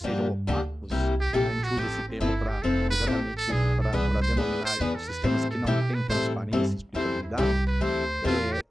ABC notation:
X:1
M:4/4
L:1/8
Q:"Swing" 1/4=139
K:Am
V:1 name="Muted trumpet"
z4 z G A ^F | G C E G A B G A | ^G A B c B c (3B A B | c A G B c z3 |
c E G B c2 F G |]
V:2 name="Steel-string acoustic guitar"
[D,F,_B,DG] z [D,F,B,DG] z [C,G,B,EG] z [C,G,B,EG] z | [F,CEA] z [F,CEA] z [F,CEA] z [F,CEA] z | [E,B,D^G] z [E,B,DG] z [E,B,DG] z [E,B,DG] z | [E,G,CEA] z [E,G,CEA] z [E,G,CEA] z [E,G,CEA] z |
[E,G,CEA] z [E,G,CEA] z [E,G,CEA] z [E,G,CEA] z |]
V:3 name="Upright bass" clef=bass
G,,2 D,,2 C,,2 _B,,,2 | A,,,2 G,,,2 F,,,2 A,,,2 | B,,,2 C,,2 D,, z E,,2 | A,,2 B,,2 A,,2 G,, z |
E,,2 C,,2 D,,2 E,,2 |]